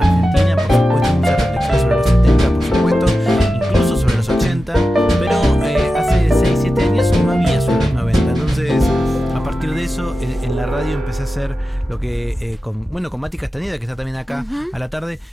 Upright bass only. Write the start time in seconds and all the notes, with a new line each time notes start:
0.03 F2
0.36 F#2
0.70 A#2
1.04 F2
1.38 D2
1.71 C2
2.05 A#1
2.38 D2
2.72 F2
3.06 A2
3.40 G2
3.74 F2
3.84 E2
3.95 C2
4.07 A2
4.29 muted upright bass stroke
4.41 C3
4.62 muted upright bass stroke
4.75 G2
5.08 F2
5.43 C2
5.77 D2
6.11 A1
6.44 C2
6.79 G2
7.12 F2
7.46 C2
7.79 D2
7.90 C2
8.01 A1
8.13 E2
8.47 C2
8.81 F1